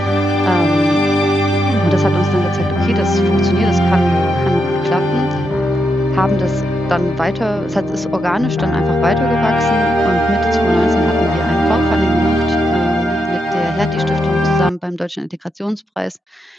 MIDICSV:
0, 0, Header, 1, 13, 480
1, 0, Start_track
1, 0, Tempo, 877193
1, 32, Time_signature, 3, 2, 24, 8
1, 993, Tempo, 913242
1, 2433, Tempo, 977199
1, 3393, Tempo, 1032702
1, 4353, Tempo, 930233
1, 4833, Tempo, 888889
1, 6753, Tempo, 917431
1, 7607, End_track
2, 0, Start_track
2, 0, Title_t, "Flute"
2, 0, Program_c, 0, 73
2, 4358, Note_on_c, 0, 81, 79
2, 4375, Note_on_c, 0, 79, 86
2, 4380, Note_off_c, 0, 81, 0
2, 5771, Note_off_c, 0, 79, 0
2, 5799, Note_on_c, 0, 81, 70
2, 5818, Note_on_c, 0, 79, 76
2, 5824, Note_off_c, 0, 81, 0
2, 6267, Note_off_c, 0, 79, 0
2, 6277, Note_on_c, 0, 79, 78
2, 7207, Note_off_c, 0, 79, 0
2, 7225, Note_on_c, 0, 79, 69
2, 7314, Note_on_c, 0, 81, 64
2, 7319, Note_off_c, 0, 79, 0
2, 7332, Note_on_c, 0, 79, 69
2, 7338, Note_off_c, 0, 81, 0
2, 7403, Note_on_c, 0, 77, 64
2, 7408, Note_off_c, 0, 79, 0
2, 7421, Note_on_c, 0, 79, 69
2, 7427, Note_off_c, 0, 77, 0
2, 7607, Note_off_c, 0, 79, 0
2, 7607, End_track
3, 0, Start_track
3, 0, Title_t, "Oboe"
3, 0, Program_c, 1, 68
3, 4358, Note_on_c, 1, 79, 95
3, 5771, Note_off_c, 1, 79, 0
3, 5796, Note_on_c, 1, 79, 87
3, 6265, Note_off_c, 1, 79, 0
3, 6271, Note_on_c, 1, 79, 78
3, 7204, Note_off_c, 1, 79, 0
3, 7231, Note_on_c, 1, 79, 80
3, 7607, Note_off_c, 1, 79, 0
3, 7607, End_track
4, 0, Start_track
4, 0, Title_t, "Violin section"
4, 0, Program_c, 2, 48
4, 0, Note_on_c, 2, 79, 72
4, 1464, Note_off_c, 2, 79, 0
4, 1475, Note_on_c, 2, 79, 75
4, 2879, Note_off_c, 2, 79, 0
4, 2907, Note_on_c, 2, 74, 58
4, 4234, Note_off_c, 2, 74, 0
4, 4352, Note_on_c, 2, 77, 78
4, 7201, Note_off_c, 2, 77, 0
4, 7223, Note_on_c, 2, 72, 71
4, 7607, Note_off_c, 2, 72, 0
4, 7607, End_track
5, 0, Start_track
5, 0, Title_t, "Violin section"
5, 0, Program_c, 3, 48
5, 28, Note_on_c, 3, 86, 89
5, 972, Note_off_c, 3, 86, 0
5, 991, Note_on_c, 3, 74, 78
5, 1476, Note_on_c, 3, 79, 75
5, 1484, Note_off_c, 3, 74, 0
5, 1936, Note_off_c, 3, 79, 0
5, 1957, Note_on_c, 3, 77, 79
5, 2182, Note_on_c, 3, 75, 64
5, 2192, Note_off_c, 3, 77, 0
5, 2307, Note_off_c, 3, 75, 0
5, 2307, Note_on_c, 3, 72, 59
5, 2428, Note_on_c, 3, 74, 73
5, 2431, Note_off_c, 3, 72, 0
5, 2901, Note_off_c, 3, 74, 0
5, 2903, Note_on_c, 3, 72, 53
5, 4118, Note_off_c, 3, 72, 0
5, 4841, Note_on_c, 3, 79, 90
5, 5064, Note_off_c, 3, 79, 0
5, 5085, Note_on_c, 3, 75, 79
5, 5320, Note_off_c, 3, 75, 0
5, 5330, Note_on_c, 3, 77, 74
5, 5558, Note_on_c, 3, 74, 86
5, 5560, Note_off_c, 3, 77, 0
5, 5793, Note_off_c, 3, 74, 0
5, 5794, Note_on_c, 3, 75, 66
5, 6032, Note_off_c, 3, 75, 0
5, 6032, Note_on_c, 3, 77, 79
5, 6270, Note_on_c, 3, 79, 86
5, 6272, Note_off_c, 3, 77, 0
5, 6506, Note_off_c, 3, 79, 0
5, 6508, Note_on_c, 3, 77, 71
5, 6751, Note_off_c, 3, 77, 0
5, 6756, Note_on_c, 3, 75, 71
5, 7222, Note_on_c, 3, 79, 77
5, 7224, Note_off_c, 3, 75, 0
5, 7607, Note_off_c, 3, 79, 0
5, 7607, End_track
6, 0, Start_track
6, 0, Title_t, "French horn"
6, 0, Program_c, 4, 60
6, 3866, Note_on_c, 4, 63, 91
6, 4331, Note_off_c, 4, 63, 0
6, 4350, Note_on_c, 4, 70, 105
6, 5320, Note_on_c, 4, 69, 106
6, 5328, Note_off_c, 4, 70, 0
6, 5792, Note_off_c, 4, 69, 0
6, 5798, Note_on_c, 4, 67, 107
6, 6275, Note_on_c, 4, 63, 89
6, 6283, Note_off_c, 4, 67, 0
6, 6754, Note_off_c, 4, 63, 0
6, 6980, Note_on_c, 4, 67, 93
6, 7203, Note_off_c, 4, 67, 0
6, 7211, Note_on_c, 4, 67, 112
6, 7607, Note_off_c, 4, 67, 0
6, 7607, End_track
7, 0, Start_track
7, 0, Title_t, "Viola section"
7, 0, Program_c, 5, 48
7, 0, Note_on_c, 5, 67, 74
7, 0, Note_on_c, 5, 74, 77
7, 1465, Note_off_c, 5, 67, 0
7, 1465, Note_off_c, 5, 74, 0
7, 1486, Note_on_c, 5, 65, 84
7, 1488, Note_on_c, 5, 67, 77
7, 2884, Note_off_c, 5, 65, 0
7, 2903, Note_on_c, 5, 63, 68
7, 4233, Note_off_c, 5, 63, 0
7, 4234, Note_off_c, 5, 67, 0
7, 4363, Note_on_c, 5, 63, 95
7, 4366, Note_on_c, 5, 67, 85
7, 7206, Note_off_c, 5, 63, 0
7, 7208, Note_off_c, 5, 67, 0
7, 7223, Note_on_c, 5, 67, 79
7, 7225, Note_on_c, 5, 55, 80
7, 7607, Note_off_c, 5, 55, 0
7, 7607, Note_off_c, 5, 67, 0
7, 7607, End_track
8, 0, Start_track
8, 0, Title_t, "Clarinet"
8, 0, Program_c, 6, 71
8, 35, Note_on_c, 6, 59, 72
8, 360, Note_off_c, 6, 59, 0
8, 509, Note_on_c, 6, 59, 67
8, 751, Note_on_c, 6, 60, 74
8, 759, Note_off_c, 6, 59, 0
8, 992, Note_on_c, 6, 62, 75
8, 1000, Note_off_c, 6, 60, 0
8, 1231, Note_on_c, 6, 59, 70
8, 1239, Note_off_c, 6, 62, 0
8, 1477, Note_off_c, 6, 59, 0
8, 1480, Note_on_c, 6, 60, 70
8, 1702, Note_off_c, 6, 60, 0
8, 1705, Note_on_c, 6, 58, 64
8, 1944, Note_on_c, 6, 60, 67
8, 1952, Note_off_c, 6, 58, 0
8, 2422, Note_on_c, 6, 62, 68
8, 2430, Note_off_c, 6, 60, 0
8, 2889, Note_off_c, 6, 62, 0
8, 2892, Note_on_c, 6, 63, 64
8, 4094, Note_off_c, 6, 63, 0
8, 4352, Note_on_c, 6, 77, 76
8, 5767, Note_off_c, 6, 77, 0
8, 5790, Note_on_c, 6, 77, 69
8, 6262, Note_off_c, 6, 77, 0
8, 6265, Note_on_c, 6, 77, 78
8, 7225, Note_on_c, 6, 72, 71
8, 7233, Note_off_c, 6, 77, 0
8, 7607, Note_off_c, 6, 72, 0
8, 7607, End_track
9, 0, Start_track
9, 0, Title_t, "French horn section"
9, 0, Program_c, 7, 60
9, 0, Note_on_c, 7, 67, 78
9, 0, Note_on_c, 7, 74, 78
9, 1467, Note_off_c, 7, 67, 0
9, 1468, Note_off_c, 7, 74, 0
9, 1486, Note_on_c, 7, 67, 74
9, 1488, Note_on_c, 7, 60, 72
9, 1929, Note_off_c, 7, 67, 0
9, 1930, Note_off_c, 7, 60, 0
9, 1948, Note_on_c, 7, 60, 79
9, 1954, Note_on_c, 7, 67, 73
9, 2884, Note_off_c, 7, 60, 0
9, 2887, Note_off_c, 7, 67, 0
9, 2900, Note_on_c, 7, 74, 62
9, 2901, Note_on_c, 7, 67, 66
9, 3791, Note_off_c, 7, 67, 0
9, 3791, Note_off_c, 7, 74, 0
9, 3870, Note_on_c, 7, 51, 71
9, 4333, Note_off_c, 7, 51, 0
9, 4360, Note_on_c, 7, 58, 112
9, 5320, Note_off_c, 7, 58, 0
9, 5321, Note_on_c, 7, 57, 84
9, 5783, Note_off_c, 7, 57, 0
9, 5788, Note_on_c, 7, 55, 90
9, 6270, Note_off_c, 7, 55, 0
9, 6282, Note_on_c, 7, 51, 72
9, 6758, Note_off_c, 7, 51, 0
9, 6987, Note_on_c, 7, 55, 73
9, 7206, Note_off_c, 7, 55, 0
9, 7219, Note_on_c, 7, 55, 87
9, 7607, Note_off_c, 7, 55, 0
9, 7607, End_track
10, 0, Start_track
10, 0, Title_t, "Grand piano"
10, 0, Program_c, 8, 0
10, 0, Control_c, 8, 64, 127
10, 0, Note_on_c, 8, 67, 58
10, 32, Note_on_c, 8, 43, 70
10, 41, Control_c, 8, 64, 0
10, 126, Note_off_c, 8, 67, 0
10, 130, Control_c, 8, 64, 127
10, 185, Note_on_c, 8, 55, 52
10, 348, Note_on_c, 8, 50, 58
10, 441, Note_off_c, 8, 55, 0
10, 506, Note_on_c, 8, 55, 57
10, 604, Note_off_c, 8, 50, 0
10, 670, Note_on_c, 8, 67, 59
10, 763, Note_off_c, 8, 55, 0
10, 834, Note_on_c, 8, 55, 50
10, 928, Note_off_c, 8, 67, 0
10, 998, Note_on_c, 8, 53, 44
10, 1092, Note_off_c, 8, 55, 0
10, 1155, Note_on_c, 8, 55, 51
10, 1158, Note_off_c, 8, 53, 0
10, 1330, Note_on_c, 8, 67, 51
10, 1421, Note_off_c, 8, 55, 0
10, 1463, Note_off_c, 8, 43, 0
10, 1487, Note_on_c, 8, 41, 73
10, 1488, Note_off_c, 8, 67, 0
10, 1495, Control_c, 8, 64, 0
10, 1587, Control_c, 8, 64, 127
10, 1637, Note_on_c, 8, 55, 54
10, 1795, Note_on_c, 8, 48, 51
10, 1885, Note_off_c, 8, 55, 0
10, 1947, Note_on_c, 8, 55, 46
10, 2045, Note_off_c, 8, 48, 0
10, 2104, Note_on_c, 8, 67, 49
10, 2204, Note_off_c, 8, 55, 0
10, 2265, Note_on_c, 8, 55, 45
10, 2365, Note_off_c, 8, 67, 0
10, 2421, Note_on_c, 8, 53, 41
10, 2522, Note_off_c, 8, 55, 0
10, 2580, Note_on_c, 8, 55, 46
10, 2581, Note_off_c, 8, 53, 0
10, 2738, Note_on_c, 8, 67, 40
10, 2835, Note_off_c, 8, 55, 0
10, 2885, Note_off_c, 8, 41, 0
10, 2899, Note_on_c, 8, 36, 56
10, 2901, Note_off_c, 8, 67, 0
10, 2914, Control_c, 8, 64, 0
10, 3010, Control_c, 8, 64, 127
10, 3061, Note_on_c, 8, 55, 37
10, 3228, Note_on_c, 8, 43, 40
10, 3325, Note_off_c, 8, 55, 0
10, 3393, Note_on_c, 8, 55, 43
10, 3486, Note_off_c, 8, 43, 0
10, 3549, Note_on_c, 8, 67, 48
10, 3648, Note_off_c, 8, 55, 0
10, 3718, Note_on_c, 8, 55, 36
10, 3809, Note_off_c, 8, 67, 0
10, 3879, Note_on_c, 8, 53, 32
10, 3973, Note_off_c, 8, 55, 0
10, 4035, Note_on_c, 8, 55, 41
10, 4038, Note_off_c, 8, 53, 0
10, 4205, Note_on_c, 8, 67, 46
10, 4293, Note_off_c, 8, 55, 0
10, 4333, Note_off_c, 8, 36, 0
10, 4356, Note_on_c, 8, 39, 72
10, 4357, Note_off_c, 8, 67, 0
10, 4363, Control_c, 8, 64, 0
10, 4459, Control_c, 8, 64, 127
10, 4604, Note_on_c, 8, 46, 59
10, 4845, Note_on_c, 8, 55, 50
10, 4983, Note_off_c, 8, 46, 0
10, 5085, Note_on_c, 8, 67, 56
10, 5227, Note_off_c, 8, 55, 0
10, 5324, Note_on_c, 8, 77, 57
10, 5463, Note_off_c, 8, 67, 0
10, 5556, Note_on_c, 8, 67, 51
10, 5698, Note_off_c, 8, 77, 0
10, 5770, Note_off_c, 8, 39, 0
10, 5788, Note_on_c, 8, 39, 68
10, 5800, Control_c, 8, 64, 0
10, 5872, Control_c, 8, 64, 127
10, 5936, Note_off_c, 8, 67, 0
10, 6031, Note_on_c, 8, 46, 53
10, 6269, Note_on_c, 8, 55, 54
10, 6415, Note_off_c, 8, 46, 0
10, 6511, Note_on_c, 8, 67, 54
10, 6655, Note_off_c, 8, 55, 0
10, 6760, Note_on_c, 8, 77, 52
10, 6893, Note_off_c, 8, 67, 0
10, 6987, Note_on_c, 8, 67, 51
10, 7132, Note_off_c, 8, 77, 0
10, 7201, Note_off_c, 8, 39, 0
10, 7223, Note_off_c, 8, 67, 0
10, 7226, Note_on_c, 8, 39, 64
10, 7232, Control_c, 8, 64, 0
10, 7324, Control_c, 8, 64, 127
10, 7470, Note_on_c, 8, 51, 57
10, 7607, Note_off_c, 8, 39, 0
10, 7607, Note_off_c, 8, 51, 0
10, 7607, End_track
11, 0, Start_track
11, 0, Title_t, "Harp"
11, 0, Program_c, 10, 46
11, 0, Note_on_c, 10, 43, 68
11, 663, Note_off_c, 10, 43, 0
11, 1392, Note_on_c, 10, 41, 72
11, 1417, Note_on_c, 10, 55, 55
11, 1442, Note_on_c, 10, 67, 60
11, 1466, Note_on_c, 10, 72, 58
11, 2818, Note_on_c, 10, 48, 54
11, 2835, Note_off_c, 10, 55, 0
11, 2841, Note_on_c, 10, 55, 40
11, 2857, Note_off_c, 10, 67, 0
11, 2863, Note_on_c, 10, 67, 46
11, 2879, Note_off_c, 10, 41, 0
11, 2885, Note_on_c, 10, 74, 41
11, 3442, Note_off_c, 10, 72, 0
11, 4275, Note_on_c, 10, 51, 77
11, 4290, Note_off_c, 10, 55, 0
11, 4296, Note_on_c, 10, 55, 68
11, 4311, Note_off_c, 10, 67, 0
11, 4317, Note_on_c, 10, 67, 69
11, 4331, Note_off_c, 10, 48, 0
11, 4337, Note_on_c, 10, 77, 64
11, 4364, Note_off_c, 10, 74, 0
11, 6346, Note_off_c, 10, 51, 0
11, 6370, Note_off_c, 10, 55, 0
11, 6395, Note_off_c, 10, 67, 0
11, 6418, Note_off_c, 10, 77, 0
11, 7131, Note_on_c, 10, 51, 69
11, 7155, Note_on_c, 10, 55, 61
11, 7179, Note_on_c, 10, 67, 62
11, 7201, Note_on_c, 10, 72, 57
11, 7607, Note_off_c, 10, 51, 0
11, 7607, Note_off_c, 10, 55, 0
11, 7607, Note_off_c, 10, 67, 0
11, 7607, Note_off_c, 10, 72, 0
11, 7607, End_track
12, 0, Start_track
12, 0, Title_t, "Cello section"
12, 0, Program_c, 11, 48
12, 33, Note_on_c, 11, 62, 103
12, 974, Note_off_c, 11, 62, 0
12, 991, Note_on_c, 11, 50, 86
12, 1484, Note_off_c, 11, 50, 0
12, 1485, Note_on_c, 11, 55, 101
12, 1940, Note_off_c, 11, 55, 0
12, 1949, Note_on_c, 11, 53, 85
12, 2185, Note_on_c, 11, 51, 78
12, 2188, Note_off_c, 11, 53, 0
12, 2308, Note_off_c, 11, 51, 0
12, 2312, Note_on_c, 11, 48, 77
12, 2430, Note_on_c, 11, 50, 84
12, 2433, Note_off_c, 11, 48, 0
12, 2902, Note_off_c, 11, 50, 0
12, 2902, Note_on_c, 11, 48, 65
12, 4117, Note_off_c, 11, 48, 0
12, 4355, Note_on_c, 11, 39, 86
12, 7202, Note_off_c, 11, 39, 0
12, 7222, Note_on_c, 11, 39, 82
12, 7607, Note_off_c, 11, 39, 0
12, 7607, End_track
13, 0, Start_track
13, 0, Title_t, "Double bass section"
13, 0, Program_c, 12, 48
13, 0, Note_on_c, 12, 43, 70
13, 1469, Note_off_c, 12, 43, 0
13, 1487, Note_on_c, 12, 41, 69
13, 2885, Note_off_c, 12, 41, 0
13, 2908, Note_on_c, 12, 36, 50
13, 4235, Note_off_c, 12, 36, 0
13, 4357, Note_on_c, 12, 39, 72
13, 7204, Note_off_c, 12, 39, 0
13, 7225, Note_on_c, 12, 39, 70
13, 7607, Note_off_c, 12, 39, 0
13, 7607, End_track
0, 0, End_of_file